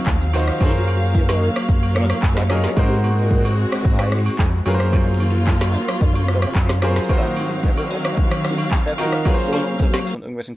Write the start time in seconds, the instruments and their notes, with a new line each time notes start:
Already playing: grand piano D#3 D#4 F4 F#4 C5, string section D#3 F#3 C4 F5, impact
0.06 sub bass D#2, kick, clap, low woodblock, shaker
0.20 shaker
0.33 grand piano D#3 D#4 F4 F#4 C5, high agogo, shaker
0.48 cross-stick
0.60 sub bass F#2, grand piano F#3 C#4 F4 G#4 A4 C5, string section F#3 A#3, kick, high agogo, shaker
0.69 grand piano A#4
0.75 shaker
0.88 high agogo, shaker
1.02 shaker
1.15 kick, shaker
1.29 snare, high agogo, shaker
1.42 shaker
1.56 cross-stick, high agogo, shaker
1.69 sub bass F#2, kick, shaker
1.83 high agogo, shaker
1.96 cross-stick, shaker
2.10 cross-stick, high agogo, shaker
2.23 sub bass F#2, kick, clap, low woodblock, shaker
2.37 snare, shaker
2.49 grand piano F#3 C#4 F4 G#4 A#4 D#5, cross-stick, high agogo, shaker
2.64 snare
2.76 sub bass G#2, grand piano G#3 D#4 F#4 A#4 C5, string section G#3 C4 F#4, kick, high agogo, shaker
2.91 shaker
3.04 high agogo, shaker
3.18 shaker
3.31 kick, shaker
3.45 high agogo, shaker
3.58 shaker
3.72 cross-stick, high agogo, shaker
3.85 sub bass G#2, kick, shaker
3.99 cross-stick, high agogo, shaker
4.12 cross-stick, shaker
4.26 high agogo, shaker
4.39 sub bass F2, kick, clap, low woodblock, shaker
4.53 shaker
4.66 sub bass F#2, grand piano F#3 C#4 F4 G#4 A#4 B4, string section F#3 A#3 F4, high agogo, shaker
4.74 grand piano C5
4.80 cross-stick
4.93 kick, high agogo, shaker
5.07 shaker
5.20 high agogo, shaker
5.34 shaker
5.47 kick, clap, low woodblock, shaker
5.61 snare, high agogo, shaker
5.74 shaker
5.88 cross-stick, high agogo, shaker
6.01 sub bass F#2, kick, shaker
6.15 high agogo, shaker
6.28 cross-stick, shaker
6.42 cross-stick, high agogo, shaker
6.55 sub bass F#2, kick, clap, shaker
6.69 cross-stick, snare, shaker
6.82 grand piano F#3 C#4 F4 G#4 A#4 C5, cross-stick, high agogo, shaker
6.96 snare, shaker
7.09 grand piano D#3 D#4 F4 F#4 C5, string section D#3 F#3 C4 F5, kick, high agogo, shaker
7.23 shaker
7.36 open hi-hat, high agogo, shaker
7.50 shaker
7.63 kick, shaker
7.77 high agogo, shaker
7.91 open hi-hat, shaker
8.04 cross-stick, high agogo, shaker
8.17 kick, shaker
8.31 cross-stick, high agogo, shaker
8.45 cross-stick, open hi-hat, shaker
8.58 high agogo, shaker
8.71 kick, clap, low woodblock, shaker
8.85 shaker
8.98 grand piano D#3 D#4 F4 F#4 A#4, open hi-hat, high agogo, shaker
9.13 cross-stick
9.25 grand piano F#3 C#4 F4 G#4 A#4 B4, string section F#3 A#3, kick, high agogo, shaker
9.34 grand piano C5
9.40 shaker
9.53 open hi-hat, high agogo, shaker
9.67 shaker
9.80 kick, shaker
9.93 snare, high agogo, shaker
10.07 open hi-hat, shaker